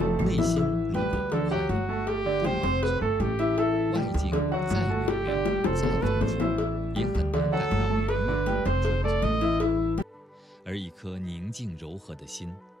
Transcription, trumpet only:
0.95 B4
1.33 A4
1.51 G4
1.69 F#4
2.08 G4
2.45 C5
2.83 B4
3.01 A4
3.21 G4
3.59 A4
4.52 F#4
5.09 G4
5.66 A4
6.03 B4
6.22 C5
7.53 A4
8.09 B4
8.66 C5
9.04 D5
9.23 D#5

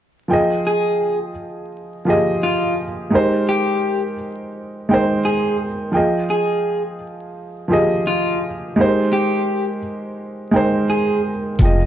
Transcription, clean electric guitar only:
0.67 G#4
2.43 F4
3.49 G4
5.25 G#4
6.30 G#4
8.07 F4
9.13 G4
10.90 G#4

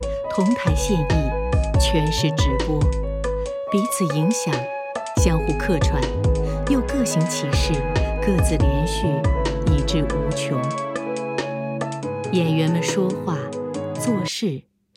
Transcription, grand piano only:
0.03 C#5
0.24 D#5
0.46 C#5
0.78 B4
1.10 D#5
1.31 B4
1.53 D#5
1.74 C#5
1.96 A4
2.17 C#5
2.49 B4
2.82 B4
3.03 C#5
3.24 B4
3.45 C#5
3.67 D#5
3.88 C#5
4.21 B4
4.53 C#5
4.96 E5
5.17 B4
5.39 G#4
5.60 C#5
5.92 B4
6.24 B4
6.46 C#5
6.67 B4
6.88 C#5
7.10 D#5
7.32 C#5
7.63 B4
7.96 D#5
8.17 B4
8.38 D#5
8.60 C#5
8.82 A4
9.03 C#5
9.35 B4
9.67 B4
9.89 C#5
10.10 B4
10.31 C#5
10.53 D#5
10.74 C#5
11.06 B4
11.39 C#5
11.81 E5
12.03 B4
12.24 G#4
12.46 C#5
12.78 B4
13.10 B4
13.32 C#5
13.53 B4
13.74 C#5
13.96 D#5
14.17 C#5

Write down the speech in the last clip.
同台献艺。全是直播，彼此影响，相互客串，又各行其事，各自连续，以至无穷。演员们说话、做事、